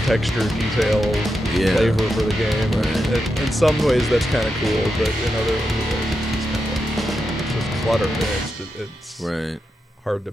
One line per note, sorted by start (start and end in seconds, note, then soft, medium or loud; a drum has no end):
0.08 0.28 D1 medium
0.08 0.25 D2 medium
0.08 0.26 A2 medium
0.08 kick medium
0.29 0.39 A#1 medium
0.29 0.39 A#2 loud
0.29 0.40 F3 loud
0.29 kick loud
0.40 0.50 D1 medium
0.40 0.50 D2 medium
0.40 0.50 A2 medium
0.40 snare loud
0.40 china medium
0.50 0.60 D1 medium
0.50 0.59 D2 medium
0.50 0.60 A2 medium
0.50 kick medium
0.60 0.81 D1 medium
0.60 0.81 D2 medium
0.60 0.82 A2 loud
0.60 0.82 D3 loud
0.60 kick medium
0.81 0.92 C2 loud
0.81 0.92 C3 loud
0.81 0.92 G3 loud
0.81 kick loud
0.81 china medium
0.92 1.03 D1 medium
0.92 1.03 D2 medium
0.92 1.03 A2 medium
0.92 kick medium
1.03 1.14 D1 medium
1.03 1.13 D2 medium
1.03 1.15 A2 medium
1.03 kick medium
1.14 1.23 G#1 medium
1.14 1.24 G#2 medium
1.14 1.25 D#3 loud
1.14 kick medium
1.24 1.34 D1 medium
1.24 1.34 D2 medium
1.24 1.34 A2 medium
1.24 snare loud
1.24 china medium
1.35 1.45 D1 medium
1.35 1.44 D2 medium
1.35 1.45 A2 medium
1.35 kick medium
1.45 1.55 D1 loud
1.45 1.56 D2 loud
1.45 1.56 A2 loud
1.45 kick medium
1.56 1.66 D1 medium
1.56 1.66 D2 medium
1.56 1.67 A2 medium
1.56 kick medium
1.67 1.77 D1 loud
1.67 1.77 D2 loud
1.67 1.77 A2 loud
1.67 kick loud
1.67 china medium
1.77 1.97 D1 medium
1.77 1.95 D2 medium
1.77 1.95 A2 medium
1.77 kick medium
1.99 2.09 A#1 loud
1.99 2.09 A#2 loud
1.99 2.09 F3 loud
1.99 kick loud
2.09 2.19 D1 medium
2.09 2.19 D2 medium
2.09 2.19 A2 medium
2.09 snare loud
2.09 china medium
2.20 2.30 D1 medium
2.20 2.30 D2 medium
2.20 2.31 A2 medium
2.20 kick loud
2.31 2.51 D1 loud
2.31 2.51 D2 loud
2.31 2.52 A2 loud
2.31 2.52 D3 loud
2.31 kick medium
2.52 2.62 C2 medium
2.52 2.62 C3 loud
2.52 2.63 G3 loud
2.52 kick loud
2.52 china medium
2.62 2.72 D1 medium
2.62 2.71 D2 medium
2.62 2.72 A2 medium
2.62 kick medium
2.72 2.83 D1 medium
2.72 2.83 D2 medium
2.72 2.84 A2 medium
2.72 kick medium
2.83 2.91 G#1 loud
2.83 2.93 G#2 medium
2.83 2.94 D#3 medium
2.83 kick medium
2.92 3.03 D1 medium
2.92 3.03 D2 medium
2.92 3.03 A2 medium
2.92 snare loud
2.92 china medium
3.04 3.15 D1 medium
3.04 3.13 D2 medium
3.04 3.14 A2 medium
3.04 kick medium
3.15 3.25 D1 medium
3.15 3.24 D2 loud
3.15 3.25 A2 loud
3.15 kick medium
3.26 3.36 D1 medium
3.26 3.35 D2 medium
3.26 3.35 A2 medium
3.26 kick medium
3.36 3.46 D1 medium
3.36 3.46 D2 medium
3.36 3.46 A2 loud
3.36 kick loud
3.36 china medium
3.47 3.67 D1 medium
3.47 3.64 D2 medium
3.47 3.64 A2 medium
3.47 kick medium
3.67 3.78 A#1 medium
3.67 3.78 A#2 medium
3.67 3.78 F3 loud
3.67 kick loud
3.78 3.89 D1 medium
3.78 3.88 D2 medium
3.78 3.89 A2 medium
3.78 snare loud
3.78 china medium
3.89 3.99 D1 medium
3.89 3.98 D2 medium
3.89 3.98 A2 medium
3.89 kick medium
3.99 4.20 D1 medium
3.99 4.20 D2 medium
3.99 4.21 A2 medium
3.99 4.21 D3 medium
3.99 kick medium
4.20 4.31 F1 medium
4.20 4.31 F2 loud
4.20 4.31 C3 loud
4.20 kick loud
4.20 china medium
4.31 4.42 G#1 loud
4.31 4.42 G#2 medium
4.31 4.42 D#3 loud
4.31 kick medium
4.42 4.53 D1 loud
4.42 4.53 D2 medium
4.42 4.53 A2 medium
4.42 kick medium
4.53 4.64 D#1 loud
4.53 4.63 D#2 medium
4.53 4.64 A#2 loud
4.63 4.84 F1 medium
4.63 4.84 F2 loud
4.63 4.85 C3 loud
4.63 4.85 F3 loud
4.63 snare medium
4.75 high tom medium
4.85 4.95 G#1 loud
4.85 4.95 G#2 medium
4.85 4.95 D#3 loud
4.85 mid tom loud
4.95 5.05 D1 loud
4.95 5.03 D2 medium
4.95 5.05 A2 medium
4.95 floor tom loud
5.04 8.11 D1 loud
5.04 8.19 D2 medium
5.04 8.22 A2 loud
5.04 8.23 D3 loud
5.04 kick loud
5.04 crash loud
5.27 kick medium
5.27 crash soft
5.38 crash soft
5.48 kick medium
5.48 crash soft
5.59 crash soft
5.70 kick medium
5.70 crash soft
5.80 crash medium
5.91 kick medium
5.91 crash soft
6.02 crash soft
6.12 kick medium
6.12 crash medium
6.23 crash soft
6.33 kick medium
6.33 crash soft
6.44 crash soft
6.55 kick medium
6.55 crash medium
6.65 crash medium
6.76 kick medium
6.76 crash medium
6.87 crash medium
6.98 snare medium
7.09 snare loud
7.18 high tom medium
7.29 high tom loud
7.39 high tom loud
7.50 mid tom loud
7.61 mid tom loud
7.72 mid tom loud
7.83 mid tom loud
7.94 mid tom loud
8.04 floor tom loud
8.15 floor tom loud
8.20 8.39 D1 medium
8.20 8.39 D2 medium
8.20 8.41 A2 loud
8.20 8.41 D3 loud
8.20 kick loud
8.20 snare loud
8.20 crash loud